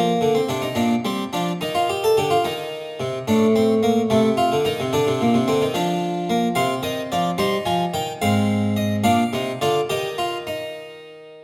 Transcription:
0.00 0.11 F3 medium
0.00 0.34 A#3 medium
0.21 0.39 D3 medium
0.35 0.49 C4 medium
0.49 0.66 C3 medium
0.49 0.63 D4 medium
0.62 0.76 D#4 medium
0.75 0.93 A#2 medium
0.75 0.93 D4 medium
1.05 1.22 G3 medium
1.05 1.22 C4 medium
1.33 1.51 F3 medium
1.33 1.50 D4 medium
1.61 2.15 D#3 medium
1.61 1.74 D#4 medium
1.75 1.88 F4 medium
1.89 2.03 G4 medium
2.04 2.17 A4 medium
2.17 2.34 D3 medium
2.17 2.31 G4 medium
2.30 2.44 F4 medium
2.44 2.98 D#3 medium
2.44 3.25 D#4 medium
3.00 3.17 C3 medium
3.28 4.08 A2 medium
3.28 3.45 D4 medium
3.56 3.73 C4 loud
3.83 4.00 A#3 medium
4.10 4.50 C3 medium
4.10 4.27 A3 loud
4.37 4.55 F4 medium
4.52 4.65 D3 medium
4.65 4.79 D#3 medium
4.65 4.82 D#4 medium
4.80 4.93 C3 medium
4.93 5.06 D3 medium
4.93 5.46 D4 medium
5.07 5.20 C3 medium
5.21 5.34 A#2 medium
5.34 5.47 C3 medium
5.48 5.61 D3 medium
5.48 5.65 C4 medium
5.61 5.75 D#3 medium
5.74 6.54 F3 medium
5.74 6.28 D4 loud
6.29 6.46 A#3 medium
6.55 6.73 C3 medium
6.55 7.36 C4 medium
6.55 6.73 F5 medium
6.83 7.00 D#3 medium
6.83 7.00 D#5 loud
7.12 7.29 F3 medium
7.12 7.29 D5 medium
7.38 7.56 G3 medium
7.38 8.19 D#4 medium
7.38 7.56 C5 medium
7.66 7.83 F3 medium
7.66 7.83 G#5 medium
7.94 8.11 D#3 medium
7.94 8.11 G5 loud
8.22 9.02 G#2 medium
8.22 9.02 C4 medium
8.22 8.75 F5 medium
8.77 8.94 D#5 medium
9.04 9.21 A#2 medium
9.04 9.21 D4 medium
9.04 9.59 F5 medium
9.33 9.50 C3 medium
9.33 9.51 D#4 medium
9.61 9.79 D3 medium
9.61 9.79 F4 medium
9.61 9.79 D5 medium
9.89 11.43 D#3 medium
9.89 10.07 G4 medium
9.89 11.43 D#5 medium
10.18 10.36 F4 medium
10.47 11.43 D#4 medium

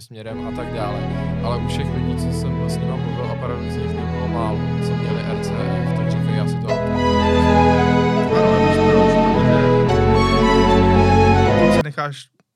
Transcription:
0.29 3.44 E1 soft
0.29 3.44 E2 soft
0.29 0.55 B3 soft
0.29 0.80 G#4 soft
0.29 1.33 G#4 soft
0.58 0.84 D#4 soft
0.83 1.38 C#4 soft
0.83 1.10 F#4 soft
1.09 1.37 E4 soft
1.36 2.43 B3 soft
1.36 1.89 G#4 soft
1.36 1.63 B4 soft
1.64 1.72 B4 soft
1.89 2.16 F#4 soft
1.89 2.42 A4 soft
2.16 2.42 E4 soft
2.43 2.95 A3 soft
2.43 2.69 E4 soft
2.43 2.96 B4 soft
2.70 2.96 F#4 soft
2.96 3.48 C#4 soft
2.96 3.22 G#4 soft
2.96 3.47 A4 soft
3.22 3.30 A4 soft
3.48 6.44 E1 soft
3.48 6.44 E2 soft
3.48 3.74 B3 soft
3.48 3.99 G#4 soft
3.48 4.00 G#4 soft
3.75 4.00 A3 soft
4.00 4.53 G#3 soft
4.00 4.26 F#4 soft
4.00 4.52 B4 soft
4.26 4.52 E4 soft
4.52 4.79 B3 soft
4.52 5.05 G#4 soft
4.52 5.59 G#4 soft
4.79 5.59 G#3 soft
5.05 5.13 B4 soft
5.32 6.12 B4 soft
5.59 6.14 C#4 soft
5.59 5.87 F#4 soft
5.87 6.14 E4 soft
6.13 6.49 B3 soft
6.13 6.47 G#4 soft
6.13 6.48 G#4 soft
6.68 8.26 E1 medium
6.68 8.26 E2 medium
6.68 8.26 G#3 medium
6.68 8.27 G#3 medium
6.68 8.26 B3 medium
6.68 8.26 G#4 medium
6.68 8.27 G#4 medium
6.68 8.27 B4 medium
6.68 6.97 E5 medium
6.68 6.77 E5 medium
6.96 7.21 B5 medium
6.96 7.22 B5 medium
7.22 7.28 A5 medium
7.22 7.49 A5 medium
7.49 7.76 G#5 medium
7.49 7.77 G#5 medium
7.76 8.17 F#5 medium
7.76 8.16 F#5 medium
8.17 8.23 E5 medium
8.17 8.31 E5 medium
8.30 9.33 F#1 medium
8.30 9.33 F#2 medium
8.30 9.35 A3 medium
8.30 9.37 A3 medium
8.30 9.33 A3 medium
8.30 9.33 D#4 medium
8.30 9.34 F#4 medium
8.30 9.33 A4 medium
8.30 9.36 A4 medium
8.30 9.33 A4 medium
8.30 9.59 D#5 medium
8.30 9.60 D#5 medium
9.35 9.88 E1 medium
9.35 9.89 E2 medium
9.35 9.89 G#3 medium
9.35 9.89 B3 medium
9.35 9.89 E4 medium
9.35 9.89 G#4 medium
9.35 9.87 B4 medium
9.35 9.89 B4 medium
9.88 11.45 F#1 medium
9.88 11.45 F#2 medium
9.88 11.51 F#3 medium
9.88 11.48 A3 medium
9.88 11.46 A3 medium
9.88 11.45 C#4 medium
9.88 11.45 F#4 medium
9.88 11.46 F#4 medium
9.88 11.45 A4 medium
9.88 11.50 A4 medium
9.88 10.16 F#5 medium
9.88 9.97 F#5 medium
10.15 10.41 C#6 medium
10.41 10.68 B5 medium
10.68 10.74 A5 medium
10.68 10.77 A5 medium
10.94 11.37 G#5 medium
10.94 11.35 G#5 medium
11.35 11.51 F#5 medium
11.35 11.50 F#5 medium
11.48 11.81 G#1 medium
11.48 11.81 G#2 medium
11.48 11.81 F3 medium
11.48 11.81 G#3 medium
11.48 11.81 B3 medium
11.48 11.81 F4 medium
11.48 11.81 B4 medium
11.48 11.81 D#5 loud
11.48 11.81 D#5 medium

